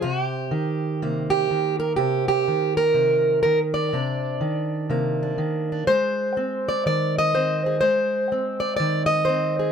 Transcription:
steel-string acoustic guitar
0.02 C3 F#4
0.22 G4
0.51 D#3
1.02 C3 A#3
1.30 G4
1.51 D#3
1.80 A#4
1.96 C3 G4
2.28 G4
2.48 D#3
2.77 A#4
2.94 C3
3.43 D#3 A#4
3.74 D5
3.93 C3 D4
4.41 D#3
4.90 C3 A#3
5.23 D4
5.38 D#3
5.72 D4
5.87 G#3 C5
6.37 C4
6.68 D5
6.86 D#3 D5
7.18 D#5
7.35 C4 C5
7.66 G#4
7.81 G#3 C5
8.32 C4
8.60 D5
8.76 D#3 D5
9.06 D#5
9.25 C4 C5
9.59 G#4

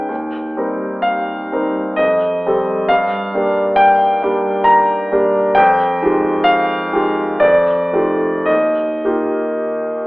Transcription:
grand piano
Already playing: G#3 C#4 D#4 B4 G5
0.09 D#2
0.57 G3 C4 D#4 A#4
1.02 F5
1.52 G3 C4 D#4 A#4
1.96 F2 D#5
2.46 G3 C4 G4 A4
2.89 G2 F5
3.34 G3 A#3 D4 G4
3.76 G5
4.22 G3 A#3 D4 G4
4.64 A#5
5.11 G3 A#3 D4 G4
5.55 F2 G5
6.02 D#3 G#3 F4 G4
6.44 F5
6.93 D#3 G#3 F4 G4
7.40 F2 D5
7.93 D#3 A3 F4 G4
8.46 D#2 D#5
9.05 D#3 A#3 F4 G4

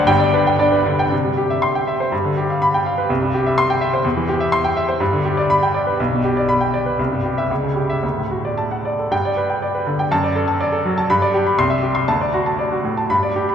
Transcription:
grand piano
Already playing: D2 D4 C5 D5 F#5
0.06 G1 G2 G5
0.19 D5
0.34 D4 B4
0.47 G5
0.59 D4 D5
0.72 B4
0.86 D3
0.99 G5
1.12 C3
1.24 G3
1.37 G4
1.50 E5
1.62 C6
1.75 G5
1.87 E5
2.00 C5
2.12 G2
2.25 D3
2.37 G4
2.50 F5
2.62 B5
2.74 G5
2.86 F5
2.98 B4
3.10 C2
3.22 G2
3.34 G4
3.46 E5
3.58 C6
3.70 G5
3.81 E5
3.94 C5
4.04 E2
4.17 E3
4.29 G4
4.40 E5
4.52 C6
4.64 G5
4.77 E5
4.89 C5
5.00 G2
5.13 D3
5.25 G4
5.37 D5
5.50 B5
5.63 G5
5.74 D5
5.87 B4
6.00 B1
6.12 B2
6.25 G4
6.37 D5
6.49 B5
6.61 G5
6.74 D5
6.86 B4
6.99 C2
7.12 G2
7.25 G4
7.38 E5
7.51 C#2
7.64 C#3
7.76 G4
7.90 E5
8.03 D2
8.17 A2
8.30 F#4
8.45 D5
8.58 A5
8.71 F#5
8.85 D5
8.99 A4
9.11 G2 G5
9.25 D5
9.37 B4
9.50 G5
9.62 D5
9.75 B4
9.87 D3
9.99 G5
10.11 F#2 A5
10.24 D5
10.36 A4
10.48 A5
10.60 D5
10.72 A4
10.85 F#3
10.98 A5
11.10 G2 B5
11.22 D5
11.34 G4
11.47 B5
11.58 C2 C6
11.70 E5
11.83 G4
11.95 C6
12.08 D2 A5
12.21 D5
12.34 F#4
12.46 A5
12.59 D5
12.72 F#4
12.84 A2
12.97 A5
13.10 G2 B5
13.23 D5
13.36 G4
13.49 B5

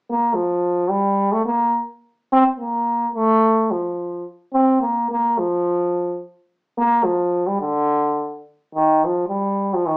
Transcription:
euphonium
0.10 A#3
0.35 F3
0.90 G3
1.32 A3
1.46 A#3
2.32 C4
2.57 A#3
3.14 A3
3.71 F3
4.53 C4
4.81 A#3
5.11 A#3
5.38 F3
6.78 A#3
7.04 F3
7.47 G3
7.61 D3
8.75 D#3
9.05 F3
9.28 G3
9.74 F3
9.87 D#3

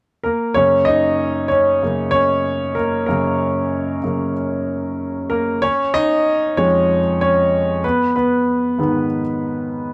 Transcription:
grand piano
0.23 A#3 A#4
0.54 F#2 C#3 A#3 C#4 C#5
0.85 D#4 D#5
1.48 C#4 C#5
1.83 F#2 C#3 A#3
2.11 C#4 C#5
2.75 A#3 A#4
3.06 F#2 C#3 A#3 A#4
4.04 F#2 C#3 A#3
5.30 A#3 A#4
5.62 C#4 C#5
5.94 D#4 D#5
6.57 F2 F3 G#3 C#4 C#5
7.21 C#4 C#5
7.84 B3 B4
8.16 B3 B4
8.79 G#2 D#3 B3

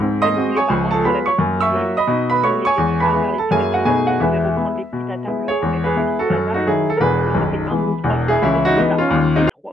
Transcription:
grand piano
0.00 G#2 C4
0.22 D#5 C6 D#6
0.36 G#3 C4 F#4
0.57 C#5 G#5 C#6
0.69 C#2 F3
0.91 A4 A5
1.05 G#3 B3 F4 B4 B5
1.26 C#5 C#6
1.38 F#2 A#3
1.61 E5 C#6 E6
1.74 F#3 A#3 F#4
1.97 D#5 B5 D#6
2.07 B2 D#4
2.30 B4 B5
2.43 A3 B3 F#4 C#5 C#6
2.65 C#5 G#5 C#6
2.78 E2 G#3
3.00 B4 G#5 B5
3.12 G#3 B3 E4
3.38 A4 A5
3.50 F#2 F#3 A#3 E4 G#4 G#5
3.74 F#4 F#5
3.85 B2 A3 B3 D#4 G#4 G#5
4.07 F#4 F#5
4.20 E2 G#3 E4 B4 E5
4.56 G#3 B3 E4
4.93 B2
5.27 G#3 B3 E4
5.48 G#4 C#5
5.62 E2 G#3
5.84 G#4 B4
5.96 G#3 B3 E4
6.19 F#4 A4
6.30 F#2
6.54 D#4 F#4
6.67 D#3 F#3 D#4 E4 G#4
6.90 A4
6.97 E1 E2 A#4 B4
7.02 G#4
7.34 B0 B1
7.71 E3 G#3 B3
8.04 E1 E2
8.28 E4 G#4
8.42 C#2 E3 C#4 E4
8.65 D#4 F#4
8.76 E3 G#3 B3 D#4
8.98 C#4 F4
9.11 D#2
9.36 C4 D#4

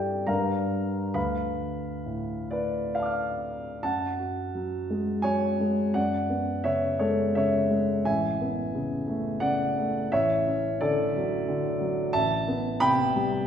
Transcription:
grand piano
Already playing: G2 E4 G4 A4 D5 G5 A5 D6
0.27 G2 D4 G4 A#4 F5 A#5
1.14 D2 B4 F5 B5
2.06 A2
2.51 B4 D5
2.95 D5 F5
3.00 A5 D6
3.06 F6
3.83 F#2 F#5 A5
4.19 F#4
4.55 F#3
4.90 G#3
5.22 F#3 C#5 G#5
5.61 G#3
5.94 F#2 D5 F#5
6.30 B3
6.64 C#3 C#5 E5
6.99 G#3 A4 C#5
7.35 C#3 C#5 E5
7.70 G#3
8.05 A1 E5 G#5
8.41 B3
8.75 C#3
9.07 A3
9.40 C#3 D5 F#5
9.78 A3
10.12 A1 C#5 E5
10.47 C#4
10.81 D3 A4 D5
11.16 F#3
11.48 D3
11.81 F#3
12.13 A1 E5 A5
12.48 B3
12.80 C3 G5 B5
13.16 G3

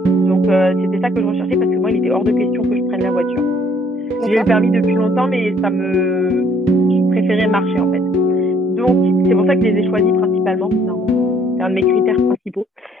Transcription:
handpan
0.05 F#3 C#4
0.44 A4
1.16 C#4
1.53 F#4
1.91 B3
2.26 B3
2.64 B3
3.01 B4
3.37 D4
4.11 B4
4.46 F#3 C#4
4.84 A4
5.58 C#4
5.94 F#4
6.30 B3
6.67 F#3 C#4
7.40 A4
7.78 C#4
8.14 F#4
8.87 F#3 C#4
9.25 F#4
9.61 A3
9.98 F#4
10.71 A3
11.08 B3
11.82 F#4
12.18 B3

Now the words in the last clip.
donc, euh, c'était ça que je recherchais parce que moi, il était hors de question que je prenne la voiture. J'ai le permis depuis longtemps, mais ça me. Je préférais marcher, en fait. Donc, c'est pour ça que je les ai choisis principalement, bizarrement. C'est un de mes critères principaux.